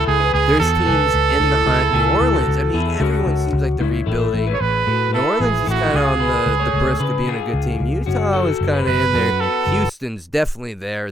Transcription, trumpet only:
0.07 0.32 G#4 loud
0.34 0.58 G#4 loud
0.59 3.49 A4 loud
4.53 4.62 C#5 medium
4.61 5.14 B4 loud
5.14 5.43 A4 medium
5.41 5.67 G#4 medium
5.70 5.97 F#4 medium
5.96 7.55 G#4 medium
8.87 9.42 B4 loud
9.40 9.89 A4 medium

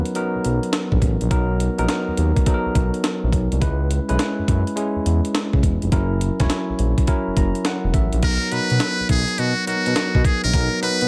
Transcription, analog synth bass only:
0.35 0.39 B1 soft
0.45 0.60 B1 medium
0.92 1.00 A#1 medium
1.02 1.17 A1 medium
1.22 1.29 A#1 medium
1.31 1.69 B1 loud
1.79 1.87 A#1 medium
2.08 2.12 D#2 soft
2.18 2.33 D#2 medium
2.66 2.70 B1 soft
2.76 2.90 B1 medium
3.23 3.31 A#1 loud
3.33 3.48 B1 medium
3.52 3.60 C2 medium
3.62 4.00 C#2 medium
4.10 4.18 B1 medium
4.39 4.43 F#2 soft
4.49 4.63 F#2 loud
4.96 5.00 E2 soft
5.06 5.21 E2 medium
5.54 5.61 C#2 medium
5.63 5.78 E1 medium
5.83 5.90 F1 medium
5.92 6.30 F#1 loud
6.40 6.48 E1 medium
6.70 6.73 A#1 soft
6.79 6.94 A#1 medium
7.27 7.31 F#1 soft
7.37 7.52 F#1 medium
7.84 7.92 E1 medium
7.94 8.09 A1 medium
8.13 8.21 A#1 loud
8.23 8.38 B1 medium
8.52 8.59 B2 soft
8.71 8.79 B2 medium
9.00 9.04 B1 soft
9.10 9.25 B1 medium
9.38 9.53 B2 loud
9.67 9.75 B2 soft
9.86 9.94 B2 medium
10.15 10.23 B2 medium
10.44 10.52 A#1 medium
10.54 10.69 B1 loud
10.82 10.90 B2 soft
11.01 11.08 B2 loud

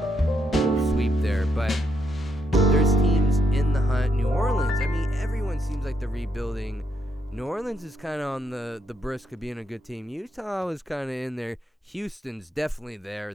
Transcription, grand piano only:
0.00 0.52 A3 medium
0.00 0.52 C4 soft
0.00 0.54 D#4 medium
0.00 0.54 G4 medium
0.00 0.53 A4 medium
0.00 0.34 D5 soft
0.00 0.20 D#5 soft
0.00 0.54 G5 soft
0.28 0.65 C5 soft
0.53 2.53 A3 soft
0.53 2.53 C4 soft
0.53 2.53 D4 soft
0.53 2.53 F#4 soft
0.53 2.54 A4 medium
2.53 7.40 G2 medium
2.53 7.41 G3 soft
2.53 7.42 A#3 medium
2.53 7.43 F4 medium
2.53 7.44 A4 medium
4.24 9.07 C5 soft
4.31 9.14 F5 soft
4.40 9.23 A5 soft
4.48 9.31 C6 soft
4.58 9.41 F6 soft
4.69 9.52 A6 soft
4.81 9.64 C7 soft

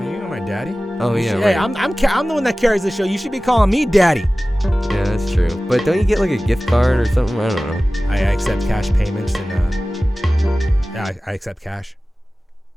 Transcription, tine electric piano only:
0.00 3.54 G3 medium
0.00 3.56 F4 medium
0.06 3.58 A#4 medium
4.64 6.87 G3 loud
4.68 6.89 F4 medium
4.68 6.91 A#4 loud
6.88 6.98 G3 medium
6.88 6.99 F4 medium
6.93 7.00 A#4 medium
8.20 10.42 G3 loud
8.24 10.44 F4 medium
8.24 10.46 A#4 loud
10.44 10.54 G3 medium
10.44 10.55 F4 medium
10.44 10.56 A#4 medium

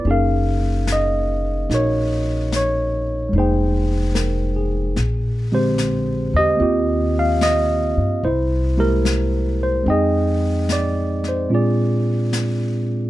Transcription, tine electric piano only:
0.06 3.31 A#3 soft
0.06 3.34 C#4 soft
0.06 1.69 D#4 soft
0.06 3.34 G#4 soft
0.11 1.68 A#4 soft
0.11 0.86 F5 medium
0.92 1.68 D#5 medium
1.70 3.33 D#4 soft
1.70 3.34 F#4 soft
1.70 3.35 A#4 soft
1.74 2.50 C#5 medium
2.56 3.31 C#5 medium
3.29 4.94 G#3 soft
3.29 4.96 A#3 soft
3.36 4.98 D#4 soft
3.36 4.55 G#4 soft
3.36 4.95 C5 medium
3.36 4.99 G5 soft
4.15 4.79 A#4 soft
4.56 5.13 G#4 soft
5.52 6.60 D3 soft
5.52 6.60 G#3 soft
5.52 6.58 C4 soft
5.52 6.38 G4 medium
5.52 6.37 C5 medium
6.37 6.61 G4 medium
6.37 7.19 D#5 medium
6.57 8.21 A#3 soft
6.57 8.22 C4 soft
6.57 8.23 F4 soft
6.62 8.24 G4 medium
7.19 7.44 F5 medium
7.43 8.26 D#5 medium
8.25 8.77 E4 soft
8.25 8.81 C5 medium
8.77 9.82 G#3 soft
8.77 9.86 A#3 soft
8.77 9.86 E4 soft
8.77 9.86 G4 soft
8.77 9.57 A#4 medium
9.63 9.88 C5 medium
9.83 11.48 G#3 soft
9.83 11.49 C4 soft
9.83 11.50 D#4 soft
9.88 11.48 G#4 medium
9.88 10.66 D#5 medium
9.88 11.51 G5 soft
10.72 11.22 D5 medium
11.29 11.51 C5 medium
11.49 13.10 A#2 soft
11.49 13.10 G#3 soft
11.49 13.10 C4 soft
11.49 13.10 D4 soft
11.49 13.10 F4 soft
11.54 13.10 G#4 soft
11.54 12.86 D5 medium

